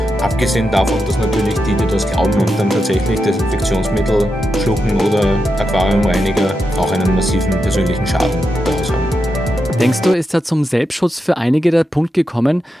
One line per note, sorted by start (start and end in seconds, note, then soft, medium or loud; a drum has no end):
0.00 0.29 A1 loud
0.00 1.77 B2 medium
0.00 3.59 C3 medium
0.00 3.59 A3 medium
0.00 7.25 E4 loud
0.00 0.15 A4 medium
0.00 0.60 E5 loud
0.08 closed hi-hat medium
0.19 0.38 D5 medium
0.19 closed hi-hat medium
0.31 0.75 A1 loud
0.31 closed hi-hat medium
0.42 0.85 C5 medium
0.42 closed hi-hat soft
0.54 closed hi-hat medium
0.64 1.08 G5 medium
0.77 1.09 A1 loud
0.77 closed hi-hat medium
0.87 1.20 B4 medium
0.87 snare loud
0.87 closed hi-hat loud
1.00 closed hi-hat medium
1.10 1.54 A1 loud
1.10 1.32 F#5 medium
1.10 closed hi-hat medium
1.22 1.32 A4 medium
1.22 closed hi-hat medium
1.33 1.53 A4 medium
1.33 1.55 G5 medium
1.33 snare loud
1.33 closed hi-hat medium
1.39 closed hi-hat medium
1.45 closed hi-hat medium
1.51 closed hi-hat soft
1.56 1.78 A1 loud
1.56 1.76 G4 medium
1.56 1.78 A5 medium
1.56 closed hi-hat medium
1.79 2.13 A1 loud
1.79 3.60 C4 medium
1.79 1.99 A4 loud
1.79 2.24 E5 loud
1.79 closed hi-hat medium
1.91 closed hi-hat medium
2.02 2.22 D5 medium
2.02 closed hi-hat medium
2.14 2.36 A1 loud
2.14 closed hi-hat medium
2.25 2.68 C5 medium
2.25 closed hi-hat medium
2.32 closed hi-hat medium
2.37 2.69 A2 loud
2.37 closed hi-hat medium
2.47 2.91 G5 medium
2.47 snare loud
2.47 open hi-hat medium
2.60 closed hi-hat medium
2.70 3.03 B4 medium
2.70 snare loud
2.70 closed hi-hat medium
2.83 closed hi-hat medium
2.93 3.15 A1 loud
2.93 3.15 F#5 medium
2.93 closed hi-hat medium
3.06 3.15 A4 medium
3.06 closed hi-hat medium
3.16 3.36 A4 medium
3.16 3.38 G5 medium
3.16 closed hi-hat medium
3.39 3.61 A1 loud
3.39 3.59 G4 medium
3.39 3.61 A5 medium
3.39 closed hi-hat medium
3.51 closed hi-hat soft
3.62 3.96 E1 loud
3.62 5.44 B2 medium
3.62 7.25 D3 medium
3.62 7.25 G3 medium
3.62 3.82 E5 medium
3.62 4.27 E5 loud
3.62 closed hi-hat medium
3.75 closed hi-hat medium
3.85 4.05 D5 medium
3.85 closed hi-hat medium
3.97 4.41 E1 loud
3.97 closed hi-hat medium
4.08 4.51 C5 medium
4.08 closed hi-hat soft
4.20 closed hi-hat medium
4.31 4.74 G5 medium
4.43 4.75 E1 loud
4.43 closed hi-hat medium
4.54 4.87 B4 medium
4.54 snare loud
4.54 closed hi-hat medium
4.66 closed hi-hat medium
4.77 4.99 E1 loud
4.77 4.98 F#5 medium
4.77 closed hi-hat medium
4.89 4.98 A4 medium
4.89 closed hi-hat medium
4.99 5.19 A4 medium
4.99 5.21 G5 medium
4.99 snare loud
4.99 closed hi-hat medium
5.06 closed hi-hat medium
5.12 closed hi-hat medium
5.17 closed hi-hat soft
5.22 5.44 E1 loud
5.22 5.42 G4 medium
5.22 5.44 A5 medium
5.22 closed hi-hat medium
5.45 5.79 E1 loud
5.45 10.14 A3 medium
5.45 5.65 E5 medium
5.45 6.10 E5 loud
5.45 closed hi-hat medium
5.58 closed hi-hat medium
5.68 5.88 D5 medium
5.68 closed hi-hat medium
5.80 6.02 E1 loud
5.80 closed hi-hat medium
5.91 6.34 C5 loud
5.91 closed hi-hat soft
6.03 6.36 E1 loud
6.03 closed hi-hat medium
6.14 6.57 G5 medium
6.14 snare loud
6.14 open hi-hat medium
6.26 closed hi-hat medium
6.37 6.70 B4 medium
6.37 snare loud
6.37 closed hi-hat medium
6.49 closed hi-hat medium
6.60 6.82 E1 loud
6.60 6.82 F#5 medium
6.60 closed hi-hat medium
6.72 6.81 A4 medium
6.72 closed hi-hat medium
6.83 7.02 A4 medium
6.83 7.04 G5 medium
6.83 closed hi-hat medium
6.89 closed hi-hat medium
6.95 closed hi-hat medium
7.00 closed hi-hat soft
7.05 7.28 E1 loud
7.05 7.25 G4 medium
7.05 7.28 A5 medium
7.05 closed hi-hat medium
7.29 7.62 A1 loud
7.29 10.14 B2 medium
7.29 10.14 C3 medium
7.29 9.10 E4 medium
7.29 7.48 A4 medium
7.29 7.93 E5 loud
7.29 closed hi-hat medium
7.41 closed hi-hat medium
7.51 7.71 D5 medium
7.51 closed hi-hat medium
7.63 8.08 A1 loud
7.63 closed hi-hat medium
7.74 8.17 C5 medium
7.74 closed hi-hat soft
7.86 closed hi-hat medium
7.97 8.40 G5 medium
8.09 8.42 A1 loud
8.09 closed hi-hat medium
8.20 8.53 B4 medium
8.20 snare loud
8.20 closed hi-hat medium
8.32 closed hi-hat medium
8.43 8.87 A1 loud
8.43 8.65 F#5 medium
8.43 closed hi-hat medium
8.55 8.64 A4 medium
8.55 closed hi-hat medium
8.66 8.86 A4 medium
8.66 8.88 G5 medium
8.66 snare loud
8.66 closed hi-hat medium
8.72 closed hi-hat medium
8.78 closed hi-hat medium
8.83 closed hi-hat soft
8.88 9.11 A1 loud
8.88 9.09 G4 medium
8.88 9.11 A5 medium
8.88 closed hi-hat medium
9.12 9.45 A1 loud
9.12 10.14 F#3 medium
9.12 9.31 A4 loud
9.12 9.58 E5 loud
9.12 closed hi-hat medium
9.24 closed hi-hat medium
9.35 9.54 D5 medium
9.35 closed hi-hat medium
9.46 9.69 A1 loud
9.46 closed hi-hat medium
9.57 10.01 C5 medium
9.57 closed hi-hat medium
9.65 closed hi-hat medium
9.70 10.02 A2 loud
9.70 closed hi-hat medium
9.80 10.14 G5 medium
9.80 snare loud
9.80 open hi-hat medium
9.93 closed hi-hat medium
10.03 10.14 B4 medium
10.03 snare loud
10.03 closed hi-hat medium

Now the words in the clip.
Abgesehen davon, dass natürlich die, die das glauben und dann tatsächlich Desinfektionsmittel schlucken oder Aquariumreiniger auch einen massiven persönlichen Schaden daraus haben. Denkst du, ist da zum Selbstschutz für einige der Punkt gekommen,